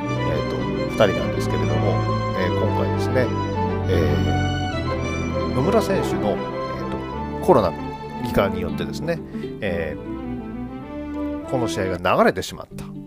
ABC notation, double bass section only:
X:1
M:4/4
L:1/16
Q:1/4=100
K:G
V:1 name="Double bass section" clef=bass
B,,,8 A,,,8 | G,,,8 F,,,8 | E,,,8 C,,8 | D,,12- D,,2 z2 |
G,,,2 A,,, C,, B,,, A,,, B,,, C,, D,,4 E,,4 |]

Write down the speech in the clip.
え、ー、と、2人なんですけれども、えー、今回ですね、えー、野村選手の、えーと、コロナ罹患によってですね、えこの試合が流れてしまった。